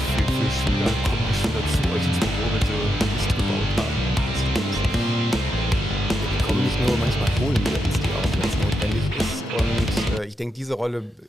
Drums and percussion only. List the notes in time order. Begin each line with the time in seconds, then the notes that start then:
0.18 kick
0.28 kick, crash
0.67 kick
0.86 snare
1.05 kick, crash
1.44 snare, crash
1.74 kick
1.83 kick, crash
2.22 snare, crash
2.61 kick, crash
3.01 snare, crash
3.30 kick
3.39 kick, crash
3.78 snare, crash
4.17 kick, crash
4.56 snare, crash
4.85 kick
4.94 kick, crash
5.33 snare, crash
5.72 kick, crash
6.10 snare, crash
6.40 kick
6.49 kick, crash
6.88 snare, crash
7.07 high tom
7.27 kick, crash
7.37 kick
7.56 kick
7.66 snare, crash
7.75 kick
7.85 kick
7.95 kick
8.04 kick, crash
8.24 kick, snare
8.34 kick
8.44 snare, crash
8.53 kick
8.63 kick
8.72 kick
8.82 kick, crash
8.92 kick
9.20 snare, crash
9.59 kick, crash
9.78 kick, snare
9.88 kick
9.97 snare, crash
10.07 kick